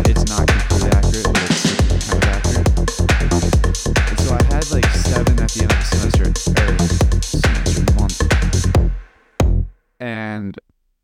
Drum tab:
HH |x--x--o--x--x--x--o--x--x--o--o--x--x--x--o--x--|x--x--o--x--x--x--o--x--x--x--o--x--x--x--o--o--|x--x--o--x--x--x--o--x--x--x--o--x--x--x--o--x--|x--x--o--x--x--x--o--x--x--x--o--x--x--x--o--o--|
CP |------------x--x--------------------x-----------|------------x-----------------------x-----------|------------x--x--------------------x-----------|------------x-----------------------x-----------|
SD |---r--------r-----------r--------r--o---o---o---|r--------r-----r-----r--------r-----r-----r-----|---r-----r-----r--------r-----r-----r--------r--|---r-----r--------r-----r-----r--------r-----r--|
BD |o-----------o-----------o-----------------------|o-----------o-----------o-----------o-----------|o-----------o-----------o-----------o-----------|o-----------o-----------o-----------o-----------|

HH |x--x--o--x--x--x--o--x--x--x--o--x--x--x--o--x--|------------------------------------------------|
CP |------------x--x--------------------x-----------|------------------------------------------------|
SD |---r--------r-----------r--------r-----r-----r--|------------------------------------------------|
BD |o-----------o-----------o-----------o-----------|o-----------------o-----------------------------|